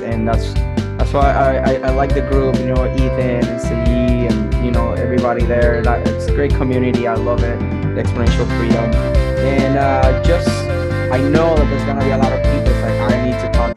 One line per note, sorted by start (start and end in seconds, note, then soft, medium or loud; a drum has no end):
0.00 1.22 G2 medium
0.00 0.78 G3 medium
0.00 0.34 B3 medium
0.00 0.11 D4 medium
0.00 0.51 G4 medium
0.11 0.30 G1 medium
0.11 0.54 D4 medium
0.11 closed hi-hat medium
0.33 0.52 G1 loud
0.33 0.45 A3 medium
0.33 kick medium
0.33 closed hi-hat medium
0.45 1.27 B3 medium
0.55 0.74 F1 medium
0.55 1.00 D4 medium
0.55 kick medium
0.55 closed hi-hat medium
0.77 0.96 G1 loud
0.77 1.65 G3 medium
0.77 snare loud
0.77 closed hi-hat medium
0.99 1.18 G1 medium
0.99 1.11 C4 medium
0.99 kick medium
0.99 open hi-hat medium
1.11 1.22 D4 soft
1.21 1.40 C2 loud
1.21 2.96 C3 medium
1.21 1.64 G3 medium
1.21 1.66 C4 medium
1.21 1.87 E4 medium
1.21 1.66 E4 medium
1.21 1.68 C5 medium
1.21 1.67 E5 loud
1.21 kick medium
1.21 closed hi-hat medium
1.43 1.71 C2 medium
1.43 2.09 C4 medium
1.43 closed hi-hat medium
1.65 1.87 G3 medium
1.65 2.53 G3 medium
1.65 1.87 C4 medium
1.65 1.88 E4 medium
1.65 1.87 C5 medium
1.65 1.88 C5 medium
1.65 snare loud
1.65 closed hi-hat medium
1.87 2.06 C2 medium
1.87 2.10 C3 medium
1.87 2.10 E3 medium
1.87 2.08 G3 medium
1.87 2.09 C4 medium
1.87 2.30 E4 medium
1.87 2.10 E4 medium
1.87 2.11 C5 medium
1.87 kick medium
1.87 closed hi-hat medium
2.09 2.28 C2 medium
2.09 2.43 G3 medium
2.09 3.21 C4 medium
2.09 2.43 C4 medium
2.09 2.43 E4 medium
2.09 2.41 C5 medium
2.09 2.54 D5 medium
2.09 kick medium
2.09 closed hi-hat medium
2.32 2.50 B1 medium
2.32 2.74 E4 medium
2.32 kick medium
2.32 closed hi-hat medium
2.43 2.75 G3 soft
2.43 2.76 C4 soft
2.43 2.77 E4 soft
2.43 2.76 C5 soft
2.54 2.72 C2 medium
2.54 3.42 G3 medium
2.54 2.96 C5 medium
2.54 snare loud
2.54 closed hi-hat medium
2.75 2.94 C2 medium
2.75 2.96 G3 medium
2.75 2.98 C4 medium
2.75 2.97 E4 medium
2.75 2.99 E4 medium
2.75 3.00 C5 medium
2.75 kick medium
2.75 closed hi-hat medium
2.98 3.16 C2 loud
2.98 4.74 C3 medium
2.98 3.40 G3 medium
2.98 3.42 C4 medium
2.98 3.63 E4 medium
2.98 3.42 E4 medium
2.98 3.43 C5 medium
2.98 3.44 C5 medium
2.98 kick medium
2.98 closed hi-hat medium
3.20 3.47 C2 medium
3.20 3.85 C4 medium
3.20 snare soft
3.20 closed hi-hat medium
3.41 3.64 G3 medium
3.41 4.29 G3 medium
3.41 3.64 C4 medium
3.41 3.64 E4 medium
3.41 3.65 C5 medium
3.41 3.64 E5 medium
3.41 snare loud
3.41 closed hi-hat medium
3.64 3.82 C2 medium
3.64 3.86 C3 medium
3.64 3.86 E3 medium
3.64 3.85 G3 medium
3.64 3.86 C4 medium
3.64 4.07 E4 medium
3.64 3.87 E4 medium
3.64 3.87 C5 medium
3.64 4.27 E5 medium
3.64 closed hi-hat medium
3.86 4.04 C2 medium
3.86 4.19 G3 medium
3.86 4.73 C4 medium
3.86 4.20 C4 medium
3.86 4.19 E4 medium
3.86 4.17 C5 medium
3.86 kick medium
3.86 closed hi-hat medium
4.08 4.26 B1 medium
4.08 4.50 E4 medium
4.08 kick medium
4.08 closed hi-hat medium
4.18 4.50 G3 soft
4.18 4.51 C4 medium
4.18 4.52 E4 medium
4.18 4.52 C5 medium
4.30 4.49 C2 loud
4.30 4.79 G3 medium
4.30 snare loud
4.30 closed hi-hat medium
4.51 4.70 C2 medium
4.51 4.73 G3 medium
4.51 4.73 C4 medium
4.51 4.74 E4 medium
4.51 4.75 E4 medium
4.51 4.76 C5 medium
4.51 kick medium
4.51 closed hi-hat medium
4.73 4.92 F1 medium
4.73 6.50 F2 medium
4.73 5.16 A3 medium
4.73 5.39 C4 medium
4.73 5.17 C4 medium
4.73 5.18 F4 medium
4.73 5.19 A4 medium
4.73 4.94 C5 loud
4.73 kick medium
4.73 closed hi-hat medium
4.95 5.23 F1 medium
4.95 5.62 A3 medium
4.95 5.15 C5 loud
4.95 closed hi-hat medium
5.16 6.06 F3 medium
5.16 5.39 A3 medium
5.16 5.39 C4 medium
5.16 5.40 F4 medium
5.16 5.40 A4 medium
5.16 5.41 C5 loud
5.16 snare loud
5.16 closed hi-hat medium
5.39 5.58 F1 medium
5.39 5.62 F3 medium
5.39 5.60 A3 medium
5.39 5.61 C4 medium
5.39 5.83 C4 medium
5.39 5.62 F4 medium
5.39 5.63 A4 medium
5.39 5.63 B4 loud
5.39 kick medium
5.39 closed hi-hat medium
5.61 5.80 F1 loud
5.61 5.73 G3 medium
5.61 5.95 A3 medium
5.61 5.96 C4 medium
5.61 5.95 F4 medium
5.61 5.96 A4 medium
5.61 5.93 A4 medium
5.61 kick medium
5.61 closed hi-hat medium
5.73 6.55 A3 soft
5.84 6.02 E1 medium
5.84 6.28 C4 medium
5.84 kick medium
5.84 closed hi-hat medium
5.94 6.28 C4 soft
5.94 6.29 F4 soft
5.94 6.28 A4 medium
5.94 6.04 C5 medium
6.05 6.24 F1 loud
6.05 6.55 F3 medium
6.05 6.28 C5 loud
6.05 snare loud
6.05 closed hi-hat medium
6.26 6.46 F1 medium
6.26 6.49 A3 medium
6.26 6.50 C4 medium
6.26 6.51 F4 medium
6.26 6.43 A4 medium
6.26 kick medium
6.26 closed hi-hat medium
6.31 6.52 A4 medium
6.43 6.51 A4 medium
6.50 6.68 G1 medium
6.50 8.26 G2 medium
6.50 6.93 G3 medium
6.50 6.94 D4 medium
6.50 7.16 D4 medium
6.50 7.82 G4 medium
6.50 6.96 G4 medium
6.50 6.96 B4 medium
6.50 kick medium
6.50 closed hi-hat medium
6.71 6.99 G1 medium
6.71 7.38 B3 medium
6.71 closed hi-hat medium
6.93 7.14 G3 medium
6.93 7.83 G3 medium
6.93 7.14 D4 medium
6.93 7.15 G4 medium
6.93 7.16 B4 medium
6.93 snare loud
6.93 closed hi-hat medium
7.15 7.34 G1 medium
7.15 7.36 G3 medium
7.15 7.38 D4 medium
7.15 7.60 D4 medium
7.15 7.38 G4 medium
7.15 7.39 B4 medium
7.15 closed hi-hat medium
7.38 7.56 G1 loud
7.38 7.71 G3 medium
7.38 8.31 B3 medium
7.38 7.72 D4 medium
7.38 7.71 G4 medium
7.38 7.70 B4 medium
7.38 kick medium
7.38 snare medium
7.60 7.79 F1 medium
7.60 8.04 D4 medium
7.60 high tom medium
7.71 8.04 D4 soft
7.71 8.05 G4 medium
7.71 8.04 B4 medium
7.71 high tom medium
7.83 8.01 G1 loud
7.83 8.93 G3 medium
7.83 mid tom medium
8.04 8.23 G1 medium
8.04 8.26 G3 medium
8.04 8.27 D4 medium
8.04 8.31 D4 medium
8.04 8.28 G4 medium
8.04 8.28 B4 medium
8.04 floor tom medium
8.16 floor tom medium
8.26 8.44 C2 loud
8.26 8.71 C3 loud
8.26 10.03 C3 medium
8.26 8.71 E3 medium
8.26 8.70 G3 loud
8.26 8.42 C4 loud
8.26 8.71 C4 loud
8.26 8.42 E4 loud
8.26 8.71 E4 loud
8.26 8.42 G4 loud
8.26 8.42 C5 loud
8.26 8.74 C5 loud
8.26 kick loud
8.26 crash loud
8.48 8.67 C2 medium
8.48 8.64 C4 loud
8.48 9.15 C4 medium
8.48 8.64 E4 loud
8.48 8.64 G4 loud
8.48 8.64 C5 loud
8.48 snare soft
8.48 hi-hat pedal medium
8.48 open hi-hat medium
8.70 8.89 C2 loud
8.70 9.04 G3 medium
8.70 8.86 C4 medium
8.70 9.04 C4 medium
8.70 8.86 E4 medium
8.70 9.80 E4 medium
8.70 9.03 E4 medium
8.70 8.86 G4 medium
8.70 8.86 C5 medium
8.70 9.02 C5 medium
8.70 9.17 D5 medium
8.70 snare loud
8.70 hi-hat pedal medium
8.70 open hi-hat medium
8.92 9.10 B1 medium
8.92 9.37 G3 medium
8.92 9.08 C4 medium
8.92 9.08 E4 medium
8.92 9.08 G4 medium
8.92 9.08 D5 medium
8.92 kick medium
8.92 hi-hat pedal medium
8.92 open hi-hat medium
9.03 9.49 G3 soft
9.03 9.49 C4 soft
9.03 9.47 E4 soft
9.03 9.46 C5 medium
9.15 9.33 C2 loud
9.15 9.30 C4 medium
9.15 9.59 C4 medium
9.15 9.30 E4 medium
9.15 9.30 G4 medium
9.15 9.61 C5 loud
9.15 9.30 C5 medium
9.15 kick medium
9.15 hi-hat pedal medium
9.15 open hi-hat medium
9.37 9.55 C2 medium
9.37 10.07 G3 medium
9.37 9.52 C4 medium
9.37 9.52 E4 medium
9.37 9.52 G4 medium
9.37 9.52 C5 medium
9.37 hi-hat pedal medium
9.37 open hi-hat medium
9.47 9.71 G3 soft
9.47 9.70 C4 soft
9.47 9.69 E4 medium
9.47 9.67 C5 medium
9.58 9.83 C2 loud
9.58 9.74 C4 loud
9.58 10.25 C4 medium
9.58 9.74 E4 medium
9.58 9.74 G4 loud
9.58 9.74 C5 loud
9.58 9.84 E5 loud
9.58 snare loud
9.58 hi-hat pedal medium
9.58 open hi-hat medium
9.68 10.01 G3 soft
9.68 10.03 C4 soft
9.68 10.03 E4 medium
9.68 10.02 C5 soft
9.81 9.99 F1 medium
9.81 9.96 C4 medium
9.81 10.07 E4 medium
9.81 9.96 E4 medium
9.81 9.96 G4 medium
9.81 9.96 C5 medium
9.81 10.71 D5 loud
9.81 hi-hat pedal medium
9.81 open hi-hat medium
10.02 10.21 G1 loud
10.02 11.56 G2 medium
10.02 10.44 G3 medium
10.02 10.18 D4 loud
10.02 10.45 D4 medium
10.02 10.18 F4 medium
10.02 10.47 F4 loud
10.02 10.18 G4 medium
10.02 10.18 C5 loud
10.02 10.48 C5 medium
10.02 kick loud
10.02 hi-hat pedal medium
10.02 open hi-hat medium
10.24 10.43 G1 medium
10.24 10.91 C4 medium
10.24 10.40 D4 loud
10.24 10.40 F4 medium
10.24 10.40 G4 medium
10.24 10.40 C5 loud
10.24 kick loud
10.24 snare soft
10.24 hi-hat pedal medium
10.24 open hi-hat medium
10.45 10.65 G1 loud
10.45 10.79 G3 medium
10.45 10.61 D4 medium
10.45 10.80 D4 medium
10.45 10.61 F4 medium
10.45 11.61 F4 medium
10.45 10.80 F4 medium
10.45 10.61 G4 medium
10.45 10.78 C5 medium
10.45 10.61 D5 loud
10.45 snare loud
10.45 hi-hat pedal medium
10.45 open hi-hat medium
10.68 10.86 F1 loud
10.68 11.12 F3 medium
10.68 10.84 D4 medium
10.68 10.84 F4 medium
10.68 10.84 G4 medium
10.68 10.84 C5 medium
10.68 10.91 C5 medium
10.68 hi-hat pedal medium
10.68 open hi-hat medium
10.79 11.25 D4 soft
10.79 11.23 F4 medium
10.79 11.23 C5 medium
10.90 11.08 G1 loud
10.90 11.35 C4 medium
10.90 11.05 D4 medium
10.90 11.05 F4 medium
10.90 11.05 G4 medium
10.90 11.05 C5 medium
10.90 11.53 C5 medium
10.90 hi-hat pedal medium
10.90 open hi-hat medium
11.12 11.30 G1 medium
11.12 11.61 F3 medium
11.12 11.27 D4 medium
11.12 11.27 F4 medium
11.12 11.27 G4 medium
11.12 11.28 C5 medium
11.12 hi-hat pedal medium
11.12 open hi-hat medium
11.23 11.47 D4 soft
11.23 11.45 F4 medium
11.23 11.43 C5 medium
11.33 11.52 G1 loud
11.33 12.01 C4 medium
11.33 11.49 D4 loud
11.33 11.49 F4 medium
11.33 11.49 G4 medium
11.33 11.49 A4 loud
11.33 snare loud
11.33 hi-hat pedal medium
11.33 open hi-hat loud
11.45 11.57 D4 medium
11.45 11.57 F4 medium
11.45 11.56 C5 medium
11.56 11.92 A1 loud
11.56 12.22 A2 medium
11.56 11.78 A2 medium
11.56 12.22 E3 loud
11.56 12.22 A3 medium
11.56 11.92 C4 loud
11.56 12.23 C4 loud
11.56 11.92 E4 medium
11.56 12.23 E4 loud
11.56 11.92 A4 medium
11.56 11.92 C5 loud
11.56 12.25 C5 medium
11.56 kick loud
11.56 hi-hat pedal medium
11.56 open hi-hat medium
11.79 13.54 A2 medium
11.79 hi-hat pedal medium
11.79 open hi-hat loud
12.00 12.18 A1 loud
12.00 12.15 C4 loud
12.00 12.66 C4 medium
12.00 12.15 E4 loud
12.00 12.15 A4 loud
12.00 12.15 C5 loud
12.00 snare soft
12.00 hi-hat pedal medium
12.00 open hi-hat medium
12.21 12.40 A1 loud
12.21 12.55 A3 medium
12.21 12.37 C4 medium
12.21 12.56 C4 medium
12.21 12.37 E4 medium
12.21 13.30 E4 medium
12.21 12.55 E4 medium
12.21 12.37 A4 medium
12.21 12.37 B4 medium
12.21 12.53 C5 medium
12.21 12.68 D5 loud
12.21 snare loud
12.21 hi-hat pedal medium
12.21 open hi-hat medium
12.44 12.62 A1 medium
12.44 12.88 A3 medium
12.44 12.59 C4 medium
12.44 12.59 E4 medium
12.44 12.59 A4 medium
12.44 12.59 C5 medium
12.44 kick medium
12.44 hi-hat pedal medium
12.44 open hi-hat medium
12.54 13.01 A3 soft
12.54 13.00 C4 soft
12.54 12.98 E4 medium
12.54 12.98 C5 medium
12.66 12.84 A1 loud
12.66 12.81 C4 medium
12.66 13.10 C4 medium
12.66 12.81 E4 medium
12.66 12.81 A4 medium
12.66 13.13 C5 loud
12.66 12.81 D5 medium
12.66 kick medium
12.66 hi-hat pedal medium
12.66 open hi-hat medium
12.87 13.06 A1 medium
12.87 13.58 A3 medium
12.87 13.03 C4 medium
12.87 13.03 E4 medium
12.87 13.03 A4 medium
12.87 13.03 C5 medium
12.87 hi-hat pedal medium
12.87 open hi-hat medium
12.98 13.22 A3 soft
12.98 13.21 C4 soft
12.98 13.20 E4 medium
12.98 13.19 C5 medium
13.09 13.31 A1 loud
13.09 13.25 C4 loud
13.09 13.73 C4 medium
13.09 13.25 E4 medium
13.09 13.25 A4 medium
13.09 13.25 C5 loud
13.09 13.54 E5 loud
13.09 snare loud
13.09 hi-hat pedal medium
13.09 open hi-hat loud
13.20 13.52 A3 soft
13.20 13.53 C4 soft
13.20 13.54 E4 soft
13.20 13.53 C5 medium
13.31 13.54 G1 loud
13.31 13.47 C4 medium
13.31 13.58 E4 medium
13.31 13.47 E4 medium
13.31 13.47 A4 medium
13.31 13.47 C5 medium
13.31 hi-hat pedal medium
13.31 open hi-hat medium
13.53 13.72 F1 loud
13.53 13.73 F3 medium
13.53 13.73 A3 medium
13.53 13.69 C4 loud
13.53 13.73 C4 medium
13.53 13.69 F4 medium
13.53 13.73 F4 medium
13.53 13.69 A4 medium
13.53 13.69 C5 loud
13.53 13.73 C5 loud
13.53 13.73 D5 loud
13.53 kick loud
13.53 hi-hat pedal medium
13.53 open hi-hat medium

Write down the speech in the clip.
and that's that's why I, I, I like the group. You know, Ethan and Sayi and you know everybody there. That it's great community. I love it. The exponential freedom, and uh, just I know that there's gonna be a lot of people. It's like I need to talk